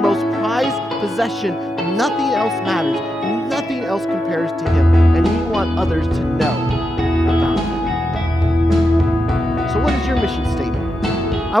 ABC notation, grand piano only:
X:1
M:4/4
L:1/8
Q:"Swing 16ths" 1/4=104
K:Alyd
V:1 name="Grand piano"
[CEAe] [CEAe] [CEAe] [CEAe] [CEAf] [CEAe] [CEAe] [CEAB] | [CEAe] [CEAe] [CEAd] [CEAe] [CEAe] [CEAB] [CEAe] [CEAe] | [B,EGe] [B,EGe] [B,Ee] [B,EGe] [B,EGc] [B,EGe] [B,EGe] [B,EGe] | [B,EGe] [B,EGe] [B,EGe] [B,EGe] [B,EGe] [B,EGe] [B,EGe] [B,EGe] |
[B,EFe] [B,EFe] [B,EFe] [B,EFe] [B,EFe] [B,EFG] [B,EFe] [B,EFe] |]
V:2 name="Grand piano" clef=bass
A,,3 z4 z | A,,3 z4 z | E,3 z4 z | E,3 z4 z |
B,,3 z4 z |]